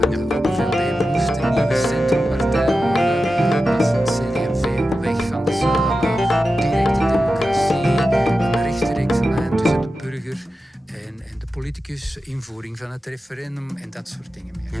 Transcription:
Already playing: tenor saxophone F3, vibraphone F4
0.02 upright bass D2, grand piano C3 C4 D4, high bongo
0.17 high conga
0.30 grand piano C3 C4 D4, tenor saxophone D3, vibraphone D5, high bongo, high conga, claves
0.45 upright bass G1, tenor saxophone F#3, vibraphone F#5, low bongo, high conga
0.58 grand piano A#2 A#3 A#4, low bongo, high conga
0.72 tenor saxophone F3, vibraphone F5, high bongo, claves
0.87 grand piano D3 D4 F4, high conga
1.00 tenor saxophone F3, vibraphone F5, high bongo, high conga
1.15 upright bass C2, grand piano E3 E4 G4, high bongo, low conga, claves
1.28 tenor saxophone D3, vibraphone D5, high bongo, high conga
1.39 grand piano A#2 A#3, tenor saxophone D#3 E3, vibraphone D#5 E5, high bongo, high conga
1.43 grand piano A#4
1.56 upright bass A#1, grand piano A#2 A#3 A#4, tenor saxophone D3, vibraphone D5, high bongo, low bongo, high conga, claves
1.70 tenor saxophone C3, vibraphone C5, high bongo, high conga
1.84 grand piano A#2 A#3 A#4, high bongo
1.98 high conga
2.12 grand piano D3 D4 F4, high bongo, high conga, claves
2.26 upright bass C2, high bongo
2.40 grand piano A#2 A#3 A#4, high bongo
2.54 grand piano E3 E4 G4, tenor saxophone E3, vibraphone E5, high bongo, high conga, claves
2.67 upright bass G1, tenor saxophone G3, vibraphone G5, high bongo, low bongo, high conga
2.82 grand piano A#2 A#3 A#4, high bongo, high conga
2.95 tenor saxophone F3, vibraphone F5, high bongo, high conga, claves
3.09 grand piano D3 D4 F4, high conga
3.24 tenor saxophone F3, vibraphone F5, high bongo, high conga
3.38 upright bass C2, grand piano E3 E4 G4, high bongo, low conga, claves
3.51 tenor saxophone D3, vibraphone D5, high bongo, high conga, low conga
3.65 grand piano A#2 A#3 A#4, tenor saxophone E3, vibraphone E5, high bongo, high conga
3.79 upright bass A#1, grand piano A#2 A#3 A#4, tenor saxophone D3, vibraphone D5, high bongo, low bongo, high conga, claves
3.93 tenor saxophone C3, vibraphone C5, high bongo, high conga
4.07 grand piano A#2 A#3 A#4, high bongo
4.21 high conga
4.35 grand piano D3 D4 F4, high bongo, high conga, claves
4.50 upright bass C2, high bongo
4.63 grand piano A#2 A#3 A#4, high bongo, high conga
4.78 grand piano E3 E4 G4, high bongo, high conga, claves
4.91 upright bass G1, high bongo, low bongo, high conga
5.05 grand piano A#2 A#3 A#4, high bongo, high conga
5.19 high bongo, high conga, claves
5.33 grand piano D3 D4 F4, high conga
5.47 tenor saxophone G3, vibraphone G5, high bongo, high conga
5.61 upright bass C2, grand piano E3 E4 G4, tenor saxophone C4, vibraphone C6, high bongo, low conga, claves
5.75 high bongo, high conga, low conga
5.89 grand piano A#2 A#3 A#4, tenor saxophone A#3, vibraphone A#5, high bongo, high conga
6.03 upright bass A#1, grand piano A#2 A#3 A#4, tenor saxophone A3, vibraphone A5, high bongo, low bongo, high conga, claves
6.16 tenor saxophone G3, vibraphone G5, high bongo, high conga
6.30 grand piano A#2 A#3 A#4, tenor saxophone E3, vibraphone E5, high bongo, high conga
6.44 tenor saxophone F3, vibraphone F5, high conga
6.58 grand piano D3 D4 F4, high bongo, high conga, claves
6.72 upright bass C2, tenor saxophone G3, vibraphone G5, high bongo
6.86 grand piano A#2 A#3 A#4, high bongo
7.00 grand piano E3 E4 G4, tenor saxophone E3, vibraphone E5, high bongo, claves
7.14 upright bass G1, high bongo, low bongo, high conga
7.28 grand piano A#2 A#3 A#4, high bongo, high conga
7.42 tenor saxophone G3, vibraphone G5, high bongo, claves
7.56 grand piano D3 D4 F4, high conga
7.70 tenor saxophone F3, vibraphone F5, high bongo, high conga
7.83 upright bass C2, grand piano E3 E4 G4, tenor saxophone F3, vibraphone F5, high bongo, low conga, claves
7.98 tenor saxophone E3, vibraphone E5, high bongo, high conga, low conga
8.12 grand piano A#2 A#3 A#4, tenor saxophone G3, vibraphone G5, high bongo, high conga
8.26 upright bass A#1, grand piano A#2 A#3 A#4, high bongo, low bongo, high conga, claves
8.39 tenor saxophone F3, vibraphone F5, high bongo, high conga
8.54 grand piano A#2 A#3 A#4, high bongo
8.68 high conga
8.82 grand piano D3 D4 F4, high bongo, high conga, claves
8.96 upright bass C2, high bongo
9.10 grand piano A#2 A#3 A#4, high bongo
9.23 grand piano E3 E4 G4, high bongo, high conga, claves
9.37 upright bass F2, high bongo, low bongo, high conga
9.51 grand piano A2 A3 A4, high bongo, high conga
9.65 upright bass F1, grand piano F3 C4 D4 F4 G4 A4, low bongo, low conga, claves

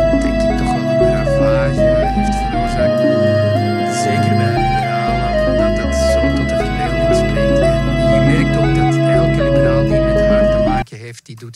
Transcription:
Already playing: detuned saw bass G#1, ambient pad C#3 G#3 B3 E4, soft synth lead E5
0.00 synth arpeggio sound C#5
0.13 synth arpeggio sound C#4
0.24 synth arpeggio sound C#4
0.50 detuned saw bass G#1, synth arpeggio sound G#4, soft synth lead F#5
0.75 soft synth lead E5
1.01 detuned saw bass G#1, synth arpeggio sound F#4
1.26 soft synth lead C#5
1.40 synth arpeggio sound C#4
1.51 synth arpeggio sound E4
1.77 detuned saw bass G#1, ambient pad C3 G#3 A#3 F4, synth arpeggio sound G#3, soft synth lead D#5
2.02 synth arpeggio sound G#4, soft synth lead G5
2.16 synth arpeggio sound G#3
2.28 synth arpeggio sound G#3
2.53 detuned saw bass D#1, synth arpeggio sound D#4, soft synth lead F5
2.79 detuned saw bass G#2, soft synth lead D#5
3.04 synth arpeggio sound D4
3.44 synth arpeggio sound G#3
3.55 synth arpeggio sound C4, soft synth lead F5
3.80 synth arpeggio sound G#3
4.06 synth arpeggio sound G#4
4.20 synth arpeggio sound G#3
4.31 synth arpeggio sound G#3
4.57 detuned saw bass D#1, synth arpeggio sound D#4, soft synth lead G5
4.82 soft synth lead F5
5.07 detuned saw bass G#1, synth arpeggio sound A#3
5.33 soft synth lead D#5
5.47 synth arpeggio sound C4
5.58 synth arpeggio sound D#4, soft synth lead E5
5.84 detuned saw bass C#2, ambient pad C#3 B3 E4, synth arpeggio sound C#4
6.09 synth arpeggio sound C#5
6.23 synth arpeggio sound C#4
6.35 synth arpeggio sound C#4
6.60 detuned saw bass G#1, synth arpeggio sound G#4, soft synth lead F#5
6.85 detuned saw bass G#1, soft synth lead E5
7.11 synth arpeggio sound F#4
7.36 soft synth lead C#5
7.50 synth arpeggio sound C#4
7.62 synth arpeggio sound F#4, soft synth lead E5
7.87 synth arpeggio sound C#4
8.13 synth arpeggio sound C#5
8.27 synth arpeggio sound C#4
8.38 synth arpeggio sound C#4
8.63 detuned saw bass G#1, synth arpeggio sound G#4, soft synth lead F#5
8.89 soft synth lead E5
9.14 detuned saw bass G#1, synth arpeggio sound F#4
9.40 soft synth lead C#5
9.54 synth arpeggio sound C#4
9.65 synth arpeggio sound F#4
9.90 detuned saw bass G#1, ambient pad C3 A#3 F4, synth arpeggio sound G#3, soft synth lead D#5
10.16 synth arpeggio sound G#4
10.30 synth arpeggio sound G#3
10.41 synth arpeggio sound G#3
10.67 detuned saw bass D#1, synth arpeggio sound D#4, soft synth lead G5

